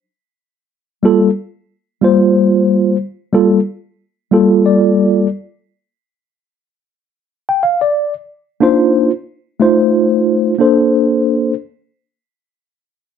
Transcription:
1.03 G3 A#3 F4 A4
2.01 G3 A#3 F4 C5
3.33 G3 A#3 F4 A4
4.31 G3 A#3 F4 A4
4.66 D5
7.49 G5
7.63 F5
7.81 D5
8.60 A#3 D4 D#4 F4 C5
9.60 A3 D#4 F4 C5
10.58 A#3 D4 A4 C5

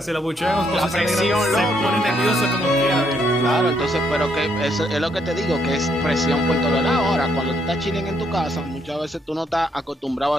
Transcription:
0.39 E2 E4 G#4 E6
0.68 C#5
0.95 G#2 D#4 B4 D#6
1.52 A2 C#4 A4 C#6
1.80 G#4
2.08 B2 D#4 F#4 D#6
2.35 D#4
2.62 C#3 E4 C#5 C#6
2.90 F#5
3.19 B2 F#4 E5
3.48 D#5
3.80 E2 G#4 E5 B5
4.44 G#2
5.12 E2 B3 G#4 E5

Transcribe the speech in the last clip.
Si la buchean o, o La si se alegran, se pone nervioso manda. como quiera, viejo. Claro, entonces, pero que eso es lo que te digo, que es presión por todos lados. Ahora, cuando tú estás chilling en tu casa, muchas veces tú no estás acostumbrado a